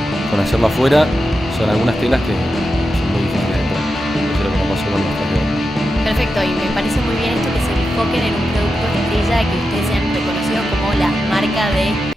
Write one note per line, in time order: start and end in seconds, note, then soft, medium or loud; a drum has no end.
0.00 0.12 D3 medium
0.00 0.13 A3 medium
0.00 0.13 D4 medium
0.12 0.28 D2 medium
0.12 0.32 D3 medium
0.12 0.33 A3 medium
0.12 0.33 D4 medium
0.12 snare loud
0.12 open hi-hat medium
0.32 0.47 D2 medium
0.32 0.52 D3 medium
0.32 0.52 A3 medium
0.32 0.52 D4 loud
0.32 snare medium
0.51 0.67 E1 medium
0.51 0.72 E2 medium
0.51 0.72 B2 medium
0.51 0.73 E3 loud
0.51 kick loud
0.51 crash medium
0.72 0.88 E1 medium
0.72 0.93 E2 medium
0.72 0.92 B2 medium
0.72 0.94 E3 medium
0.72 open hi-hat medium
0.92 1.08 E1 loud
0.92 1.12 E2 medium
0.92 1.13 B2 medium
0.92 1.14 E3 medium
0.92 snare loud
0.92 open hi-hat medium
1.12 1.28 E1 medium
1.12 1.32 E2 medium
1.12 1.33 B2 medium
1.12 1.33 E3 medium
1.12 kick medium
1.12 open hi-hat medium
1.32 1.48 E2 loud
1.32 1.53 E2 medium
1.32 1.53 B2 medium
1.32 1.54 E3 loud
1.32 kick loud
1.32 open hi-hat medium
1.52 1.68 E1 loud
1.52 1.72 E2 medium
1.52 1.72 B2 medium
1.52 1.73 E3 medium
1.52 open hi-hat medium
1.72 1.88 E1 medium
1.72 1.92 E2 medium
1.72 1.93 B2 medium
1.72 1.93 E3 medium
1.72 snare loud
1.72 open hi-hat medium
1.92 2.09 E1 medium
1.92 2.12 E2 medium
1.92 2.12 B2 medium
1.92 2.13 E3 loud
1.92 open hi-hat medium
2.12 2.28 E1 medium
2.12 2.32 E2 medium
2.12 2.33 B2 loud
2.12 2.33 E3 loud
2.12 kick loud
2.12 open hi-hat medium
2.33 2.49 E1 loud
2.33 2.52 E2 medium
2.33 2.53 B2 medium
2.33 2.54 E3 medium
2.33 open hi-hat medium
2.53 2.69 E1 medium
2.53 2.72 E2 medium
2.53 2.72 B2 medium
2.53 2.73 E3 loud
2.53 snare loud
2.53 open hi-hat medium
2.73 2.89 E1 medium
2.73 2.93 E2 medium
2.73 2.93 B2 medium
2.73 2.94 E3 medium
2.73 kick medium
2.73 open hi-hat medium
2.94 3.13 E2 medium
2.94 3.09 E2 medium
2.94 3.13 B2 medium
2.94 3.13 E3 loud
2.94 kick loud
2.94 open hi-hat medium
3.14 3.30 E1 medium
3.14 3.33 E2 medium
3.14 3.34 B2 medium
3.14 3.34 E3 medium
3.14 open hi-hat medium
3.34 3.50 E1 medium
3.34 3.54 E2 medium
3.34 3.54 B2 medium
3.34 3.54 E3 medium
3.34 snare loud
3.34 open hi-hat medium
3.54 3.70 D2 medium
3.54 3.74 D3 medium
3.54 3.75 A3 loud
3.54 3.75 D4 medium
3.54 kick loud
3.54 open hi-hat medium
3.74 3.90 D2 medium
3.74 3.94 D3 medium
3.74 3.95 A3 medium
3.74 3.95 D4 loud
3.74 crash loud
3.94 4.10 D2 medium
3.94 4.14 D3 medium
3.94 4.15 A3 medium
3.94 4.16 D4 loud
3.94 open hi-hat medium
4.15 4.31 D2 medium
4.15 4.34 D3 medium
4.15 4.35 A3 medium
4.15 4.35 D4 medium
4.15 snare loud
4.15 open hi-hat medium
4.35 4.50 D2 loud
4.35 4.54 D3 medium
4.35 4.55 A3 medium
4.35 4.55 D4 medium
4.35 kick medium
4.35 open hi-hat medium
4.55 4.70 D3 medium
4.55 4.75 D3 medium
4.55 4.75 A3 loud
4.55 4.75 D4 medium
4.55 kick loud
4.55 open hi-hat medium
4.75 4.91 D2 medium
4.75 4.95 D3 medium
4.75 4.95 A3 medium
4.75 4.96 D4 medium
4.75 open hi-hat medium
4.95 5.11 D2 medium
4.95 5.16 D3 medium
4.95 5.16 A3 medium
4.95 5.17 D4 loud
4.95 snare loud
4.95 open hi-hat medium
5.15 5.30 D2 medium
5.15 5.36 D3 medium
5.15 5.36 A3 medium
5.15 5.37 D4 medium
5.15 open hi-hat medium
5.36 5.50 D2 medium
5.36 5.55 D3 medium
5.36 5.56 A3 medium
5.36 5.56 D4 loud
5.36 kick loud
5.36 open hi-hat medium
5.56 5.71 D2 medium
5.56 5.75 D3 medium
5.56 5.76 A3 medium
5.56 5.76 D4 medium
5.56 open hi-hat medium
5.76 5.90 D2 medium
5.76 5.96 D3 medium
5.76 5.97 A3 medium
5.76 5.97 D4 medium
5.76 snare loud
5.76 open hi-hat medium
5.96 6.11 D2 medium
5.96 6.15 D3 medium
5.96 6.16 A3 medium
5.96 6.16 D4 medium
5.96 kick medium
5.96 open hi-hat medium
6.16 6.35 D3 medium
6.16 6.31 D3 medium
6.16 6.36 A3 loud
6.16 6.36 D4 medium
6.16 kick loud
6.16 open hi-hat medium
6.36 6.51 D2 loud
6.36 6.56 D3 medium
6.36 6.56 A3 medium
6.36 6.56 D4 loud
6.36 open hi-hat medium
6.57 6.71 D2 medium
6.57 6.76 D3 medium
6.57 6.76 A3 medium
6.57 6.77 D4 medium
6.57 snare loud
6.57 open hi-hat medium
6.77 6.98 D2 medium
6.77 6.95 D3 medium
6.77 6.96 A3 medium
6.77 6.96 D4 medium
6.77 open hi-hat medium
6.96 7.11 E1 medium
6.96 7.16 E2 medium
6.96 7.16 B2 medium
6.96 7.17 E3 loud
6.96 kick loud
6.96 crash loud
7.16 7.31 E1 medium
7.16 7.36 E2 medium
7.16 7.35 B2 medium
7.16 7.36 E3 medium
7.16 open hi-hat medium
7.36 7.51 E1 medium
7.36 7.56 E2 medium
7.36 7.56 B2 medium
7.36 7.56 E3 loud
7.36 snare loud
7.36 open hi-hat medium
7.55 7.71 E1 medium
7.55 7.75 E2 medium
7.55 7.75 B2 medium
7.55 7.76 E3 medium
7.55 kick medium
7.55 open hi-hat medium
7.76 7.95 E2 medium
7.76 7.91 E2 medium
7.76 7.95 B2 loud
7.76 7.96 E3 loud
7.76 kick loud
7.76 open hi-hat medium
7.96 8.11 E1 loud
7.96 8.15 E2 medium
7.96 8.15 B2 medium
7.96 8.16 E3 medium
7.96 open hi-hat medium
8.15 8.31 E1 medium
8.15 8.34 E2 medium
8.15 8.35 B2 medium
8.15 8.35 E3 medium
8.15 snare loud
8.15 open hi-hat medium
8.35 8.51 E1 medium
8.35 8.54 E2 medium
8.35 8.54 B2 medium
8.35 8.55 E3 medium
8.35 open hi-hat medium
8.55 8.70 E1 medium
8.55 8.74 E2 medium
8.55 8.74 B2 medium
8.55 8.74 E3 loud
8.55 kick loud
8.55 open hi-hat medium
8.75 8.90 E1 medium
8.75 8.94 E2 medium
8.75 8.95 B2 medium
8.75 8.95 E3 medium
8.75 open hi-hat medium
8.94 9.10 E1 loud
8.94 9.14 E2 medium
8.94 9.14 B2 medium
8.94 9.15 E3 medium
8.94 snare loud
8.94 open hi-hat medium
9.15 9.30 E1 medium
9.15 9.34 E2 medium
9.15 9.34 B2 medium
9.15 9.35 E3 loud
9.15 kick medium
9.15 open hi-hat medium
9.35 9.49 E2 medium
9.35 9.53 E2 loud
9.35 9.54 B2 medium
9.35 9.55 E3 medium
9.35 kick loud
9.35 open hi-hat medium
9.54 9.69 E1 medium
9.54 9.74 E2 medium
9.54 9.74 B2 medium
9.54 9.75 E3 medium
9.54 open hi-hat medium
9.74 9.94 E1 loud
9.74 9.94 E2 medium
9.74 9.94 B2 medium
9.74 9.94 E3 medium
9.74 snare loud
9.74 open hi-hat medium
9.94 10.09 D2 medium
9.94 10.13 D3 medium
9.94 10.14 A3 loud
9.94 10.14 D4 loud
9.94 kick loud
9.94 open hi-hat medium
10.14 10.30 D2 medium
10.14 10.33 D3 medium
10.14 10.34 A3 medium
10.14 10.34 D4 loud
10.14 crash loud
10.34 10.49 D2 medium
10.34 10.54 D3 medium
10.34 10.55 A3 medium
10.34 10.55 D4 medium
10.34 open hi-hat medium
10.53 10.69 D2 medium
10.53 10.74 D3 medium
10.53 10.74 A3 medium
10.53 10.75 D4 medium
10.53 snare loud
10.53 open hi-hat medium
10.73 10.88 D2 medium
10.73 10.92 D3 medium
10.73 10.92 A3 medium
10.73 10.93 D4 medium
10.73 kick medium
10.73 open hi-hat medium
10.93 11.11 D3 medium
10.93 11.08 D3 loud
10.93 11.12 A3 medium
10.93 11.12 D4 loud
10.93 kick loud
10.93 open hi-hat medium
11.12 11.28 D2 medium
11.12 11.31 D3 medium
11.12 11.32 A3 loud
11.12 11.32 D4 medium
11.12 open hi-hat medium
11.32 11.48 D2 loud
11.32 11.53 D3 medium
11.32 11.53 A3 medium
11.32 11.54 D4 medium
11.32 snare loud
11.32 open hi-hat medium
11.52 11.68 D2 medium
11.52 11.72 D3 medium
11.52 11.72 A3 medium
11.52 11.73 D4 medium
11.52 open hi-hat medium
11.72 11.88 D2 loud
11.72 11.92 D3 medium
11.72 11.92 A3 medium
11.72 11.93 D4 medium
11.72 kick loud
11.72 open hi-hat medium
11.93 12.08 D2 medium
11.93 12.12 D3 medium
11.93 12.12 A3 loud
11.93 12.13 D4 medium
11.93 open hi-hat soft